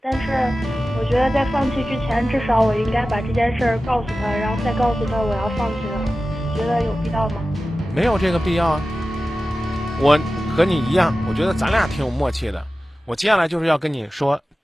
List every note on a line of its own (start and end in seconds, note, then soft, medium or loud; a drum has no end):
0.12 0.34 D1 medium
0.12 0.34 D2 medium
0.12 0.35 A2 medium
0.12 0.59 E4 medium
0.12 kick medium
0.12 open hi-hat soft
0.37 0.59 D2 medium
0.37 0.59 A2 medium
0.50 0.83 C2 medium
0.62 0.84 D2 medium
0.62 0.84 B2 medium
0.62 1.15 D4 medium
0.62 snare loud
0.62 open hi-hat soft
0.86 1.20 A1 medium
0.86 1.09 D2 medium
0.86 1.09 B2 medium
0.86 kick medium
1.11 1.33 D2 medium
1.11 1.34 A2 medium
1.11 1.62 E4 loud
1.11 kick loud
1.11 open hi-hat soft
1.24 1.46 G1 medium
1.37 1.59 D2 medium
1.37 1.59 A2 medium
1.37 kick medium
1.60 1.83 D1 medium
1.60 1.84 D2 medium
1.60 1.84 B2 medium
1.60 2.13 D4 medium
1.60 snare medium
1.60 open hi-hat soft
1.86 2.08 D2 medium
1.86 2.08 B2 medium
1.99 2.12 F#1 medium
2.11 2.33 G1 medium
2.11 2.33 D2 medium
2.11 2.33 A2 medium
2.11 2.36 B3 medium
2.11 kick medium
2.11 open hi-hat soft
2.35 2.58 D2 medium
2.35 2.58 A2 medium
2.35 3.31 A3 medium
2.48 2.70 A1 medium
2.60 2.82 D2 medium
2.60 2.82 B2 medium
2.60 snare loud
2.60 open hi-hat soft
2.85 3.07 D1 medium
2.85 3.07 D2 medium
2.85 3.07 B2 medium
2.85 kick medium
3.09 3.32 D2 medium
3.09 3.32 A2 medium
3.09 kick loud
3.09 open hi-hat soft
3.24 3.34 D1 medium
3.34 3.57 D2 medium
3.34 3.57 A2 medium
3.34 kick medium
3.48 3.69 D2 medium
3.58 3.81 D2 medium
3.58 3.81 B2 medium
3.58 snare loud
3.58 open hi-hat soft
3.83 4.11 D1 medium
3.83 4.06 D2 medium
3.83 4.06 B2 medium
4.07 4.31 C2 medium
4.07 4.30 C3 medium
4.07 4.30 G3 medium
4.07 4.59 E4 loud
4.07 kick medium
4.07 open hi-hat soft
4.22 snare soft
4.32 4.55 C3 medium
4.32 4.56 G3 medium
4.46 4.79 A1 medium
4.57 4.80 C3 medium
4.57 4.80 A3 medium
4.57 5.07 D4 medium
4.57 snare loud
4.57 open hi-hat soft
4.82 5.16 G1 medium
4.82 5.05 C3 medium
4.82 5.05 A3 medium
4.82 kick medium
5.06 5.29 C3 medium
5.06 5.30 G3 medium
5.06 6.06 C4 medium
5.06 kick loud
5.06 open hi-hat medium
5.20 5.42 E1 medium
5.32 5.54 C3 medium
5.32 5.55 G3 medium
5.32 kick medium
5.56 5.79 C2 medium
5.56 5.79 C3 medium
5.56 5.79 A3 medium
5.56 snare loud
5.56 open hi-hat soft
5.81 6.04 C3 medium
5.81 6.04 A3 medium
5.95 6.07 F#1 medium
6.04 6.29 G1 medium
6.04 6.28 G2 medium
6.04 6.28 D3 medium
6.04 7.53 D4 medium
6.04 kick loud
6.04 open hi-hat soft
6.30 6.53 G2 medium
6.30 6.53 D3 medium
6.44 6.65 D2 medium
6.55 6.78 G2 medium
6.55 6.78 E3 medium
6.55 snare loud
6.55 open hi-hat medium
6.80 7.02 G1 medium
6.80 7.02 G2 medium
6.80 7.03 E3 medium
6.80 kick medium
7.05 7.27 G2 medium
7.05 7.28 D3 medium
7.05 kick loud
7.05 open hi-hat soft
7.17 7.28 G1 medium
7.30 7.52 G2 medium
7.30 7.52 D3 medium
7.30 kick medium
7.42 7.64 G2 medium
7.54 7.76 G2 medium
7.54 7.76 E3 medium
7.54 snare soft
7.67 high tom medium
7.79 8.01 G2 medium
7.79 7.90 G2 medium
7.79 8.01 E3 medium
7.79 mid tom medium
7.90 floor tom medium
8.02 11.58 D1 medium
8.02 11.61 D2 medium
8.02 11.62 A2 medium
8.02 11.63 D3 loud
8.02 11.58 F#4 medium
8.02 kick loud
8.02 crash medium
8.28 kick medium
8.28 crash soft
8.41 crash soft
8.53 kick medium
8.53 crash soft
8.66 crash soft
8.78 kick medium
8.78 crash soft
8.90 crash soft
9.02 kick medium
9.02 crash soft
9.14 crash soft
9.27 kick medium
9.27 crash soft
9.39 crash soft
9.51 kick medium
9.51 crash soft
9.64 crash soft
9.76 kick medium
9.76 crash soft
9.87 crash medium
10.00 kick medium
10.00 crash medium
10.12 crash soft
10.25 snare medium
10.37 snare medium
10.49 high tom medium
10.61 high tom medium
10.73 high tom medium
10.86 mid tom medium
10.98 mid tom medium
11.10 mid tom medium
11.23 mid tom medium
11.35 mid tom medium
11.47 floor tom medium
11.60 floor tom loud
11.66 11.88 D1 medium
11.66 11.89 D2 medium
11.66 11.90 A2 loud
11.66 11.88 F#4 medium
11.66 kick loud
11.66 snare medium
11.66 crash loud
11.70 11.91 D3 loud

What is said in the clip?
但是我觉得在放弃之前，至少我应该把这件事儿告诉他，然后再告诉他我要放弃了。你觉得有必要吗？没有这个必要啊。我和你一样，我觉得咱俩挺有默契的。我接下来就是要跟你说，